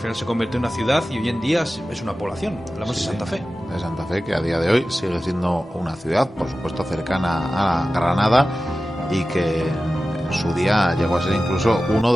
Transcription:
Already playing: F2 G#2 F3 C4 E4 F4 G#4 B4 C5 C6
0.03 G#4
0.17 G2 C5
0.33 C4
0.47 F1 F2 G3 D4 G4 B5
0.63 G4
0.78 D2 D5
0.94 G3
1.08 E2 D4 G4 D5
1.25 G4
1.39 D2 D5
1.55 C5
1.69 E2 A3 F4 D5
1.85 G4
1.99 F2 D5
2.16 G3
2.30 E1 E2 G3 C4 G4 E5
2.50 G4
2.63 E3 C5
2.82 G3
2.95 F1 F2 C4 A4
3.15 F4
3.28 A2 C5 A5
3.47 A3
3.61 G1 G2 E4 B5
3.80 F4
3.96 D2 E5
4.15 A3
4.29 C2 C3 E3 E4 G4 C6
4.49 E4
4.65 A2 E5
4.82 G3
4.99 F2 E5
5.18 E4
5.34 E2 E5
5.51 D5
5.67 G2 E5
5.86 E4
6.02 B2 E5
6.19 G3
6.36 C2 C3 G3 C4 D#4 G4 D#5
6.72 C2 G3 C4 D#4 C5
7.07 C2 C3 G3 C4 D#4 A#4 A#5
7.40 C2 G3 C4 D#4 C5
7.72 C2 C3 G3 C4 D#4 G#4 G#5
8.03 C2 G3 C4 D#4 C5
8.35 D#2 D#3 G3 C4 D#4 G4 G5
8.65 D#2 G3 C4 D#4 F4 G4 C5 F5
8.97 D#2 D#3 G3 C4 D#4
9.28 D#2 G3 C4 D#4 G4 C5
9.60 D#2 D#3 G3 C4 D#4 D#5
9.93 D#2 G3 C4 D#4 G4 C5
10.28 F1 F2 F3 C4 F4 G#4 F5 G#5
10.64 F1 F2 F3 C4 F4 G#4 C5
10.97 F1 F2 F3 C4 F4 G#4 D#5 D#6
11.28 F1 F2 F3 C4 F4 C5
11.32 F4 G#4
11.59 F1 F2 F3 C4 F4 G#4 D5 D6
11.89 F1 F2 F3 C4 F4 G#4 C5

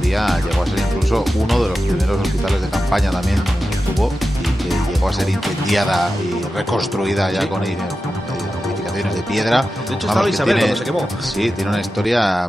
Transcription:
0.03 G2, kick, closed hi-hat, ride, maracas
0.17 F2, closed hi-hat
0.28 G1 G2, finger snap, snare, closed hi-hat, open hi-hat, mid tom, maracas
0.41 G3, snare, closed hi-hat, maracas
0.52 G2, kick, snare, clap, closed hi-hat, ride, maracas
0.66 G#2, snare, closed hi-hat
0.77 G1 G2 G3 D4 F4 A#4, snare, closed hi-hat, open hi-hat, maracas
0.91 A#3 G4, closed hi-hat, maracas
1.02 D3 G4, kick, closed hi-hat, ride, maracas
1.15 D3, closed hi-hat, maracas
1.26 D2 G2, snare, closed hi-hat, open hi-hat, maracas
1.40 C3, closed hi-hat, maracas
1.50 G2, kick, snare, clap, closed hi-hat, open hi-hat, mid tom, ride, maracas
1.64 F2, snare, closed hi-hat
1.75 G1 G2 G4, finger snap, closed hi-hat, open hi-hat, maracas
1.89 G3, closed hi-hat, mid tom, maracas
2.00 G2, kick, closed hi-hat, ride, maracas
2.14 G#2, closed hi-hat
2.25 G1 G2, finger snap, snare, closed hi-hat, open hi-hat, mid tom, maracas
2.38 A#3, snare, closed hi-hat, maracas
2.49 D3, kick, snare, clap, closed hi-hat, ride, maracas
2.63 D3, closed hi-hat
2.73 G1 G2 G3 D4 F4 A#4, snare, closed hi-hat, open hi-hat, maracas
2.87 C3, closed hi-hat, maracas
2.98 G2, kick, closed hi-hat, ride, maracas
3.11 F2, snare, closed hi-hat, maracas
3.23 D2 G2, closed hi-hat, open hi-hat, maracas
3.37 G3, snare, closed hi-hat, maracas
3.47 G2, kick, snare, clap, closed hi-hat, ride, maracas
3.61 G#2, snare, closed hi-hat
3.72 G1 G2, finger snap, snare, closed hi-hat, open hi-hat, maracas
3.85 A#3, snare, closed hi-hat, mid tom, maracas
3.96 D3, kick, closed hi-hat, ride, maracas
4.10 D3, closed hi-hat
4.21 G1 G2, finger snap, snare, closed hi-hat, open hi-hat, mid tom, maracas
4.35 C3, snare, closed hi-hat, maracas
4.46 G2, kick, snare, clap, closed hi-hat, ride, maracas
4.59 F2, snare, closed hi-hat, maracas
4.70 G1 G2 G3 D4 F4 A#4, snare, closed hi-hat, open hi-hat, maracas
4.84 G3, closed hi-hat, maracas
4.95 G2, kick, closed hi-hat, ride, maracas
5.09 G#2, closed hi-hat, maracas
5.20 G2, snare, closed hi-hat, open hi-hat, maracas
5.33 A#3, closed hi-hat, maracas
5.44 D3, snare, clap, closed hi-hat, open hi-hat, mid tom, ride, maracas
5.58 D3, snare, closed hi-hat
5.69 G2, finger snap, snare, closed hi-hat, open hi-hat, maracas
5.82 C3, snare, closed hi-hat, mid tom, maracas
5.93 G2 G4, closed hi-hat, crash
6.07 G#2, closed hi-hat
6.18 G2 G4, closed hi-hat
6.27 D5
6.32 A#3, closed hi-hat
6.43 D3 G5, closed hi-hat
6.56 D3, closed hi-hat
6.67 G2 G3 D4 F4 A#4, closed hi-hat
6.81 C3, closed hi-hat
6.92 G2, closed hi-hat
7.05 F2, closed hi-hat
7.16 G2, closed hi-hat
7.30 G3, closed hi-hat
7.41 G2, closed hi-hat
7.55 G#2, closed hi-hat
7.60 A#5
7.66 G2, closed hi-hat
7.79 A#3, closed hi-hat
7.90 D3, closed hi-hat
8.04 D3, closed hi-hat
8.15 G2, closed hi-hat
8.28 C3, closed hi-hat
8.39 G2, closed hi-hat
8.53 F2, closed hi-hat
8.64 G2 G3 D4 F4 A#4, closed hi-hat
8.77 G3, closed hi-hat
8.88 G2, closed hi-hat
9.02 G#2, closed hi-hat
9.13 G2, closed hi-hat
9.27 A#3, closed hi-hat
9.38 D3, closed hi-hat
9.51 D3, closed hi-hat
9.62 G2, closed hi-hat
9.76 C3, closed hi-hat
9.87 G2, closed hi-hat, maracas
10.00 F2, closed hi-hat
10.11 G2, closed hi-hat, maracas
10.25 G3, closed hi-hat, maracas
10.36 G2, closed hi-hat, maracas
10.50 G#2, closed hi-hat
10.61 G2 G3 D4 F4 A#4, closed hi-hat, maracas
10.74 A#3, closed hi-hat, maracas
10.85 D3, closed hi-hat, maracas
10.99 D3, closed hi-hat, maracas
11.10 G2, closed hi-hat, maracas
11.22 C3, closed hi-hat, maracas
11.34 G2, closed hi-hat, maracas
11.48 F2, closed hi-hat
11.59 G2, closed hi-hat, maracas
11.72 G3, closed hi-hat, maracas
11.83 G2, closed hi-hat, maracas
11.97 G#2, closed hi-hat

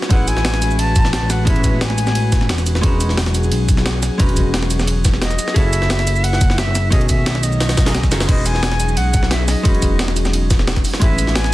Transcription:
Already playing: G#3 C#4 F#4 B4
0.02 snare
0.09 A1 G#3 C#4 D#4 E4 B4 F#5, kick, closed hi-hat, ride
0.28 G#5, closed hi-hat, ride, shaker
0.36 A1, snare
0.45 snare, closed hi-hat, open hi-hat
0.54 snare
0.62 closed hi-hat, ride, shaker
0.71 shaker
0.79 A5, closed hi-hat, ride
0.96 kick, closed hi-hat, ride, shaker
1.05 snare
1.13 A5, snare, closed hi-hat, ride
1.22 A1
1.30 F#5, snare, closed hi-hat, ride, shaker
1.45 A1 G#3 B3 C#4 E4 B4 E5, kick, closed hi-hat, ride
1.56 ride
1.64 kick, closed hi-hat, ride, shaker
1.73 A1
1.81 G#5, snare, closed hi-hat, ride
1.90 snare
1.98 closed hi-hat, ride, shaker
2.07 snare, shaker
2.15 closed hi-hat, ride
2.32 kick, snare, closed hi-hat, ride, shaker
2.41 snare
2.49 E1, snare, closed hi-hat, ride
2.58 snare, ride, shaker
2.66 closed hi-hat, ride, shaker
2.75 snare
2.81 E1 F#3 G#3 C#4 D#4 F#4 G#4 B4, kick, closed hi-hat, ride
3.01 closed hi-hat, ride, shaker
3.09 snare
3.17 snare, closed hi-hat, open hi-hat
3.26 snare
3.35 closed hi-hat, ride, shaker
3.43 shaker
3.51 B1, closed hi-hat, ride
3.69 kick, closed hi-hat, ride, shaker
3.77 snare
3.86 snare, closed hi-hat, ride
4.03 snare, closed hi-hat, ride, shaker
4.18 E1 G#3 C#4 D#4 F#4 B4, kick, closed hi-hat, ride
4.29 ride
4.37 kick, closed hi-hat, ride, shaker
4.46 E1
4.54 snare, closed hi-hat, ride
4.62 snare
4.70 closed hi-hat, ride, shaker
4.79 snare, shaker
4.87 closed hi-hat, ride
5.05 kick, snare, closed hi-hat, ride, shaker
5.14 snare
5.22 D#5, snare, closed hi-hat, ride
5.31 snare, ride, shaker
5.39 closed hi-hat, ride, shaker
5.48 snare
5.54 F#1 C#4 E4 F#4 G#4 A4 E5, kick, closed hi-hat, ride
5.73 closed hi-hat, ride, shaker
5.82 F#1, snare
5.90 snare, closed hi-hat, open hi-hat
5.99 snare
6.07 closed hi-hat, ride, shaker
6.16 shaker
6.24 F#5, closed hi-hat, ride
6.33 snare
6.41 kick, closed hi-hat, ride, shaker
6.50 snare
6.58 E5, snare, closed hi-hat, ride
6.67 F#1
6.75 snare, closed hi-hat, ride, shaker
6.90 B1 D#3 A3 C#4 F#4 G#4 D#5, kick, closed hi-hat, ride
7.01 ride
7.09 E5, kick, closed hi-hat, ride, shaker
7.18 B1
7.26 snare, closed hi-hat, ride
7.35 snare
7.43 D#5, closed hi-hat, ride, shaker
7.52 shaker
7.60 snare, closed hi-hat, open hi-hat
7.69 snare, open hi-hat
7.77 kick, snare, closed hi-hat, open hi-hat, shaker
7.85 A3 C#4 D#4 F#4 G#4, snare, open hi-hat
7.94 snare, closed hi-hat, ride
8.03 kick, snare, shaker
8.11 F#1 A3 C#4 D#4 F#4 G#4, snare, closed hi-hat, open hi-hat, shaker
8.20 snare, open hi-hat
8.27 E1 F#3 G#3 C#4 D#4 F#4 G#4 B4 D#5, kick, closed hi-hat, crash, ride
8.46 G#5, closed hi-hat, ride, shaker
8.55 snare
8.63 snare, closed hi-hat, open hi-hat
8.72 snare
8.80 closed hi-hat, ride, shaker
8.89 shaker
8.97 B1 F#5, closed hi-hat, ride
9.14 kick, closed hi-hat, ride, shaker
9.23 snare
9.31 E5, snare, closed hi-hat, ride
9.48 D#5, snare, open hi-hat, ride, shaker
9.63 E1 G#3 C#4 D#4 F#4 B4, kick, closed hi-hat, ride
9.74 ride
9.82 kick, closed hi-hat, ride, shaker
9.91 E1
9.99 snare, closed hi-hat, ride
10.08 snare
10.16 closed hi-hat, ride, shaker
10.25 snare, shaker
10.33 closed hi-hat, ride
10.50 kick, snare, closed hi-hat, ride, shaker
10.59 snare
10.68 snare, closed hi-hat, ride
10.76 kick, snare, ride
10.85 G#3 B4 D#6, open hi-hat, ride, shaker
10.94 snare
11.00 A1 G#3 B3 C#4 E4 B4 E5, kick, closed hi-hat, ride
11.18 closed hi-hat, ride, shaker
11.27 A1, snare
11.35 G#5, snare, closed hi-hat, open hi-hat
11.44 snare

